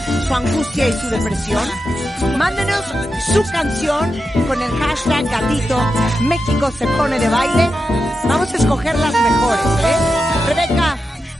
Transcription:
Already playing: F5
0.07 F2 D3 A3 D4 F4
0.26 E5
0.43 F2 D3 A3 D4 F4
0.60 D5
0.78 F2 D3 A3 D4 F4 F5
0.96 D2 F5
1.14 E2 E3 A3 B3 E4 B5
1.32 G5
1.49 B1 E3 A3 B3 E4 A5
1.68 B5
1.85 E2 B2 E3 G#3 B3 E4
2.05 G5
2.21 C2 C3 E3 G3 C4 E4
2.40 F5
2.58 G1 C3 E3 G3 C4 E4
2.71 F5
2.75 E5
2.93 C2 C3 E3 G3 C4 E4 G5
3.12 A5
3.28 F2 C3 F3 A3 C4 F4
3.47 G5
3.63 C2 C3 F3 A3 C4 F4
3.83 F5
3.99 F2 C3 F3 A3 C4 F4 A5
4.19 E5
4.34 E2 B2 D3 G#3 B3 E4
4.54 D5
4.70 B1 B2 D3 G#3 B3 E4
4.90 C5
5.05 E2 B2 D3 G#3 B3 E4 E5
5.23 G1 A5
5.40 A1 E3 A3 C4 C5 E5 A5
5.60 A5
5.76 A1 E3 A3 C4 C5 E5 A5 B5
5.94 A1 E3 A3 C4 C5 E5 A5
6.14 C6
6.47 D2 D3 A3 C4 F4
6.82 A1 D3 A3 C4 F4 C5 C6
7.02 A4 A5
7.17 D2 D3 A3 C4 F4
7.36 F4 F5
7.53 F2 C3 D#3 A3 C4 F4
7.72 D#4 D#5
7.88 C2 C3 D#3 A3 C4 F4
8.23 F2 C3 D#3 A3 C4 F4
8.58 A#1 D3 A3 D4 F4
8.93 F1 D3 A3 D4 F4 D5 D6
9.14 A#4 A#5
9.29 A#1 D3 A3 D4 F4
9.48 G4 G5
9.64 A1 E3 G3 C#4 E4
9.83 E4 E5
9.99 E1 E3 G3 C#4 E4
10.15 A#5
10.34 A1 E3 G3 C#4 E4 A5
10.52 C2 G5
10.69 D2 D3 A3 C4 F4 F5

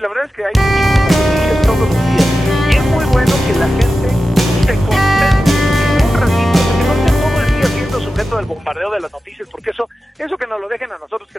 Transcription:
0.55 C1 C2 G4, kick, open hi-hat
0.82 C1 C3, open hi-hat
0.96 kick
1.09 C1 G2 D#4, snare, open hi-hat
1.37 C1 G3, open hi-hat
1.64 C1 G2 C4, kick, open hi-hat
1.91 A#1 C3 C4, open hi-hat
2.18 A#1 D#4, snare, open hi-hat
2.45 G3 D4, open hi-hat
2.72 C1 C2 C4, kick, open hi-hat
3.00 C1 C3 C4, open hi-hat
3.13 kick
3.27 C1 G2, snare, open hi-hat
3.54 C1 G3, open hi-hat
3.81 C1 G2, kick, open hi-hat
4.09 A#1 C3, open hi-hat
4.36 A#1 D#4, snare, open hi-hat
4.63 G1 G2, kick, open hi-hat
4.91 G1 G2 G4, open hi-hat
5.18 G1 A#3, open hi-hat
5.31 kick
5.45 G1 G3 D4, snare, open hi-hat
5.71 G1 D4, snare, open hi-hat
5.99 G1 G3 A#3, kick, open hi-hat
6.26 F2 A#3, open hi-hat
6.53 F1 G4, snare, open hi-hat
6.80 C4 D4, open hi-hat
7.08 G1 G2 D4, kick, open hi-hat
7.35 G1 A#3, open hi-hat
7.49 kick
7.61 G1 G3, snare, open hi-hat
7.89 G1 D4, snare, open hi-hat
8.15 G1 G3, kick, snare
8.43 F2 A#3, high tom
8.56 high tom
8.70 F1 G4, mid tom
8.97 D4, floor tom
9.11 floor tom

